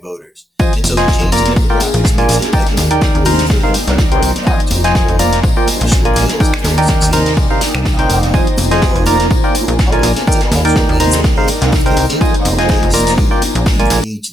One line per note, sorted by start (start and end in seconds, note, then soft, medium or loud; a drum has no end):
0.59 0.73 F3 medium
0.59 0.73 F4 medium
0.59 0.73 C5 medium
0.59 0.73 D#5 medium
0.59 0.73 G#5 medium
0.59 kick loud
0.59 tambourine soft
0.59 tambourine medium
0.73 closed hi-hat soft
0.73 tambourine soft
0.84 1.16 F1 medium
0.84 open hi-hat medium
0.84 tambourine medium
0.84 high conga medium
0.97 1.30 F3 medium
0.97 1.30 F4 medium
0.97 1.30 C5 medium
0.97 1.30 D#5 medium
0.97 1.30 G#5 medium
0.97 snare medium
0.97 closed hi-hat medium
0.97 tambourine soft
1.08 kick loud
1.08 snare loud
1.08 tambourine medium
1.21 1.58 F1 loud
1.21 closed hi-hat soft
1.21 tambourine soft
1.32 1.53 A#3 medium
1.32 2.53 D4 medium
1.32 1.53 F4 medium
1.32 1.53 A#4 medium
1.32 1.53 D5 medium
1.32 1.53 A#5 medium
1.32 open hi-hat medium
1.32 tambourine medium
1.32 high conga medium
1.46 snare soft
1.46 closed hi-hat medium
1.46 tambourine soft
1.56 1.66 A#1 medium
1.56 kick loud
1.56 tambourine medium
1.56 tambourine soft
1.69 1.81 A#3 medium
1.69 1.81 F4 medium
1.69 1.81 A#4 medium
1.69 1.81 D5 medium
1.69 1.81 G5 medium
1.69 tambourine soft
1.80 open hi-hat medium
1.80 tambourine medium
1.80 high conga medium
1.94 2.25 A#1 medium
1.94 closed hi-hat medium
1.94 closed hi-hat soft
1.94 tambourine soft
2.04 kick loud
2.04 snare loud
2.04 tambourine medium
2.04 tambourine soft
2.18 2.38 A#3 medium
2.18 2.38 F4 medium
2.18 2.38 A#4 medium
2.18 2.38 D5 medium
2.18 2.38 G#5 medium
2.18 closed hi-hat soft
2.18 tambourine soft
2.28 2.39 A#1 medium
2.28 snare soft
2.28 open hi-hat loud
2.28 tambourine medium
2.42 snare soft
2.42 closed hi-hat medium
2.42 tambourine soft
2.42 high conga medium
2.53 2.67 D#3 medium
2.53 2.67 D#4 medium
2.53 4.76 D#4 medium
2.53 2.67 A#4 medium
2.53 2.67 D5 medium
2.53 2.67 G5 medium
2.53 kick loud
2.53 tambourine medium
2.53 tambourine soft
2.67 snare soft
2.67 closed hi-hat soft
2.67 tambourine soft
2.77 3.09 D#2 medium
2.77 snare soft
2.77 open hi-hat loud
2.77 tambourine loud
2.77 tambourine medium
2.77 high conga medium
2.90 3.23 D#3 medium
2.90 3.23 D#4 medium
2.90 3.23 A#4 medium
2.90 3.23 D5 medium
2.90 3.23 G5 medium
2.90 closed hi-hat medium
2.90 tambourine soft
3.01 kick loud
3.01 snare loud
3.01 tambourine soft
3.01 tambourine medium
3.15 3.52 D#2 medium
3.15 closed hi-hat soft
3.15 tambourine soft
3.25 3.46 C3 medium
3.25 3.46 D#4 medium
3.25 3.46 A#4 medium
3.25 3.46 C5 medium
3.25 3.46 A#5 medium
3.25 open hi-hat loud
3.25 open hi-hat medium
3.25 tambourine medium
3.25 high conga medium
3.38 4.76 C5 medium
3.38 snare medium
3.38 closed hi-hat medium
3.38 tambourine soft
3.50 3.60 C2 loud
3.50 kick loud
3.50 snare medium
3.50 tambourine medium
3.50 tambourine soft
3.63 3.75 C3 medium
3.63 3.75 D#4 medium
3.63 3.75 A#4 medium
3.63 3.75 C5 medium
3.63 3.75 F5 medium
3.63 tambourine soft
3.74 open hi-hat loud
3.74 tambourine medium
3.74 high conga medium
3.87 4.18 C2 medium
3.87 snare soft
3.87 closed hi-hat medium
3.87 tambourine soft
3.98 kick loud
3.98 snare loud
3.98 tambourine medium
4.11 4.31 C3 medium
4.11 4.31 D#4 medium
4.11 4.31 A#4 medium
4.11 4.31 C5 medium
4.11 4.31 G5 medium
4.11 closed hi-hat soft
4.11 tambourine soft
4.22 4.32 C2 medium
4.22 open hi-hat loud
4.22 tambourine medium
4.36 snare soft
4.36 closed hi-hat medium
4.36 tambourine soft
4.36 high conga medium
4.47 4.60 F3 medium
4.47 4.60 F4 medium
4.47 5.68 F4 medium
4.47 4.60 C5 medium
4.47 4.60 D#5 medium
4.47 4.60 G#5 medium
4.47 kick loud
4.47 tambourine medium
4.47 tambourine soft
4.59 closed hi-hat soft
4.59 tambourine soft
4.70 5.03 F1 loud
4.70 open hi-hat loud
4.70 tambourine medium
4.70 tambourine loud
4.70 high conga medium
4.80 5.17 F3 medium
4.80 5.17 F4 medium
4.80 5.17 C5 medium
4.80 5.17 D#5 medium
4.80 6.40 G#5 medium
4.80 5.17 G#5 medium
4.80 snare medium
4.80 closed hi-hat medium
4.80 tambourine soft
4.95 kick loud
4.95 snare loud
4.95 tambourine medium
5.08 5.45 F1 loud
5.08 closed hi-hat soft
5.08 tambourine soft
5.19 5.40 A#3 medium
5.19 6.40 D4 medium
5.19 5.40 F4 medium
5.19 5.40 A#4 medium
5.19 5.40 D5 medium
5.19 5.40 A#5 medium
5.19 open hi-hat loud
5.19 tambourine medium
5.19 tambourine loud
5.19 high conga medium
5.32 snare soft
5.32 closed hi-hat medium
5.32 tambourine soft
5.43 5.53 A#1 loud
5.43 kick loud
5.43 tambourine soft
5.43 tambourine medium
5.56 5.68 A#3 medium
5.56 5.68 F4 medium
5.56 5.68 A#4 medium
5.56 5.68 D5 medium
5.56 5.68 G5 medium
5.56 tambourine soft
5.67 open hi-hat loud
5.67 tambourine medium
5.67 high conga medium
5.81 6.12 A#1 medium
5.81 closed hi-hat medium
5.81 closed hi-hat soft
5.81 tambourine soft
5.92 kick loud
5.92 snare loud
5.92 tambourine medium
6.05 6.25 A#3 medium
6.05 6.25 F4 medium
6.05 6.25 A#4 medium
6.05 6.25 D5 medium
6.05 6.25 G#5 medium
6.05 closed hi-hat soft
6.05 tambourine soft
6.16 6.26 A#1 loud
6.16 snare soft
6.16 open hi-hat loud
6.16 tambourine medium
6.29 snare soft
6.29 closed hi-hat medium
6.29 tambourine soft
6.29 high conga medium
6.40 6.54 D#3 medium
6.40 8.63 D#4 medium
6.40 6.54 D#4 medium
6.40 6.54 A#4 medium
6.40 6.54 D5 medium
6.40 6.54 G5 medium
6.40 kick loud
6.40 tambourine soft
6.40 tambourine medium
6.54 finger snap medium
6.54 snare soft
6.54 closed hi-hat soft
6.54 tambourine soft
6.64 6.97 D#2 loud
6.64 snare medium
6.64 open hi-hat loud
6.64 tambourine medium
6.64 high conga medium
6.78 7.10 D#3 medium
6.78 7.10 D#4 medium
6.78 7.10 A#4 medium
6.78 7.10 D5 medium
6.78 7.10 G5 medium
6.78 closed hi-hat medium
6.78 tambourine soft
6.88 kick loud
6.88 snare loud
6.88 tambourine medium
6.88 tambourine soft
7.02 7.39 D#2 medium
7.02 open hi-hat medium
7.02 tambourine soft
7.13 7.33 C3 medium
7.13 7.33 D#4 medium
7.13 7.33 A#4 medium
7.13 7.33 C5 medium
7.13 7.33 A#5 medium
7.13 open hi-hat loud
7.13 open hi-hat medium
7.13 tambourine loud
7.13 high conga medium
7.26 snare medium
7.26 closed hi-hat medium
7.26 tambourine soft
7.37 7.47 C2 loud
7.37 8.63 C5 medium
7.37 kick loud
7.37 tambourine medium
7.37 tambourine soft
7.50 7.62 C3 medium
7.50 7.62 D#4 medium
7.50 7.62 A#4 medium
7.50 7.62 C5 medium
7.50 7.62 F5 medium
7.50 tambourine soft
7.61 snare loud
7.61 open hi-hat loud
7.61 tambourine medium
7.61 high conga medium
7.75 8.05 C2 medium
7.75 finger snap medium
7.75 snare soft
7.75 closed hi-hat medium
7.75 tambourine soft
7.85 kick loud
7.85 snare medium
7.85 tambourine medium
7.99 8.18 C3 medium
7.99 8.18 D#4 medium
7.99 8.18 A#4 medium
7.99 8.18 C5 medium
7.99 8.18 G5 medium
7.99 closed hi-hat soft
7.99 tambourine soft
8.10 8.42 F1 medium
8.10 open hi-hat loud
8.10 tambourine medium
8.23 snare soft
8.23 closed hi-hat medium
8.23 tambourine soft
8.23 high conga medium
8.34 8.48 F3 medium
8.34 8.48 F4 medium
8.34 9.55 F4 medium
8.34 8.48 C5 medium
8.34 8.48 D#5 medium
8.34 8.48 G#5 medium
8.34 kick loud
8.34 tambourine medium
8.34 tambourine soft
8.47 closed hi-hat soft
8.47 tambourine soft
8.57 8.90 F1 loud
8.57 open hi-hat loud
8.57 tambourine medium
8.57 high conga medium
8.65 10.27 G#5 medium
8.71 9.04 F3 medium
8.71 9.04 F4 medium
8.71 9.04 C5 medium
8.71 9.04 D#5 medium
8.71 9.04 G#5 medium
8.71 snare medium
8.71 closed hi-hat medium
8.71 tambourine soft
8.82 kick loud
8.82 snare loud
8.82 tambourine soft
8.82 tambourine medium
8.96 9.32 F1 medium
8.96 closed hi-hat soft
8.96 tambourine soft
9.06 9.27 A#3 medium
9.06 10.27 D4 medium
9.06 9.27 F4 medium
9.06 9.27 A#4 medium
9.06 9.27 D5 medium
9.06 9.27 A#5 medium
9.06 open hi-hat loud
9.06 tambourine medium
9.06 high conga medium
9.19 snare soft
9.19 closed hi-hat medium
9.19 tambourine soft
9.26 10.57 A#4 medium
9.30 9.41 A#1 loud
9.30 kick loud
9.30 tambourine soft
9.30 tambourine medium
9.44 9.55 A#3 medium
9.44 9.55 F4 medium
9.44 9.55 A#4 medium
9.44 9.55 D5 medium
9.44 9.55 G5 medium
9.44 tambourine soft
9.55 open hi-hat loud
9.55 tambourine medium
9.55 high conga medium
9.68 9.99 A#1 medium
9.68 closed hi-hat medium
9.68 closed hi-hat soft
9.68 tambourine soft
9.79 kick loud
9.79 snare loud
9.79 tambourine medium
9.79 tambourine soft
9.92 10.12 A#3 medium
9.92 10.12 F4 medium
9.92 10.12 A#4 medium
9.92 10.12 D5 medium
9.92 10.12 G#5 medium
9.92 closed hi-hat soft
9.92 tambourine soft
10.03 10.13 A#1 loud
10.03 snare soft
10.03 open hi-hat loud
10.03 tambourine medium
10.16 snare soft
10.16 closed hi-hat medium
10.16 tambourine soft
10.16 high conga medium
10.27 10.41 D#3 medium
10.27 10.41 D#4 medium
10.27 12.51 D#4 medium
10.27 10.41 A#4 medium
10.27 10.41 D5 medium
10.27 10.41 G5 medium
10.27 kick loud
10.27 tambourine medium
10.27 tambourine soft
10.40 snare soft
10.40 closed hi-hat soft
10.40 tambourine soft
10.51 10.84 D#2 medium
10.51 snare soft
10.51 open hi-hat medium
10.51 tambourine medium
10.51 high conga medium
10.65 10.97 D#3 medium
10.65 10.97 D#4 medium
10.65 10.97 A#4 medium
10.65 10.97 D5 medium
10.65 10.97 G5 medium
10.65 closed hi-hat medium
10.65 tambourine soft
10.76 kick loud
10.76 snare loud
10.76 tambourine medium
10.89 11.26 D#2 loud
10.89 closed hi-hat soft
10.89 tambourine soft
11.00 11.20 C3 medium
11.00 11.20 D#4 medium
11.00 11.20 A#4 medium
11.00 11.20 C5 medium
11.00 11.20 A#5 medium
11.00 open hi-hat medium
11.00 tambourine medium
11.00 high conga medium
11.13 12.51 A#5 medium
11.13 snare medium
11.13 closed hi-hat medium
11.13 tambourine soft
11.21 11.34 C2 loud
11.21 12.51 C5 medium
11.21 kick loud
11.21 snare loud
11.21 tambourine soft
11.21 tambourine medium
11.38 11.49 C3 medium
11.38 11.49 D#4 medium
11.38 11.49 A#4 medium
11.38 11.49 C5 medium
11.38 11.49 F5 medium
11.38 tambourine soft
11.47 open hi-hat medium
11.47 tambourine medium
11.47 high conga medium
11.61 11.92 C2 medium
11.61 snare medium
11.61 closed hi-hat medium
11.61 tambourine soft
11.72 kick loud
11.72 snare loud
11.72 tambourine soft
11.72 tambourine medium
11.85 12.05 C3 medium
11.85 12.05 D#4 medium
11.85 12.05 A#4 medium
11.85 12.05 C5 medium
11.85 12.05 G5 medium
11.85 closed hi-hat soft
11.85 tambourine soft
11.96 12.07 C2 loud
11.96 open hi-hat medium
11.96 tambourine medium
12.09 snare soft
12.09 closed hi-hat medium
12.09 tambourine soft
12.09 high conga soft
12.21 12.35 F3 medium
12.21 13.42 F4 medium
12.21 12.35 F4 medium
12.21 12.35 C5 medium
12.21 12.35 D#5 medium
12.21 12.35 G#5 medium
12.21 kick loud
12.21 tambourine soft
12.21 tambourine medium
12.34 closed hi-hat soft
12.34 tambourine soft
12.45 12.77 F1 loud
12.45 open hi-hat medium
12.45 tambourine medium
12.45 high conga medium
12.55 12.91 F3 medium
12.55 12.91 F4 medium
12.55 12.91 D#5 medium
12.55 14.04 G#5 medium
12.55 12.91 G#5 medium
12.55 closed hi-hat medium
12.55 tambourine soft
12.59 12.91 C5 medium
12.59 snare medium
12.69 kick loud
12.69 snare loud
12.69 tambourine medium
12.83 13.19 F1 loud
12.83 closed hi-hat soft
12.83 tambourine soft
12.93 13.14 A#3 medium
12.93 14.04 D4 medium
12.93 13.14 F4 medium
12.93 13.14 A#4 medium
12.93 13.14 D5 medium
12.93 13.14 A#5 medium
12.93 open hi-hat medium
12.93 tambourine medium
12.93 high conga medium
13.07 snare soft
13.07 closed hi-hat medium
13.07 tambourine soft
13.18 13.28 A#1 medium
13.18 kick loud
13.18 tambourine medium
13.18 tambourine soft
13.31 13.42 A#3 medium
13.31 13.42 F4 medium
13.31 13.42 A#4 medium
13.31 13.42 D5 medium
13.31 13.42 G5 medium
13.31 tambourine soft
13.42 open hi-hat medium
13.42 tambourine medium
13.42 high conga medium
13.55 13.86 A#1 medium
13.55 closed hi-hat medium
13.55 closed hi-hat soft
13.55 tambourine soft
13.66 kick loud
13.66 snare loud
13.66 tambourine soft
13.66 tambourine medium
13.79 13.99 A#3 medium
13.79 13.99 F4 medium
13.79 13.99 A#4 medium
13.79 13.99 D5 medium
13.79 13.99 G#5 medium
13.79 closed hi-hat medium
13.79 tambourine soft
13.90 14.00 A#1 loud
13.90 snare soft
13.90 open hi-hat loud
13.90 tambourine medium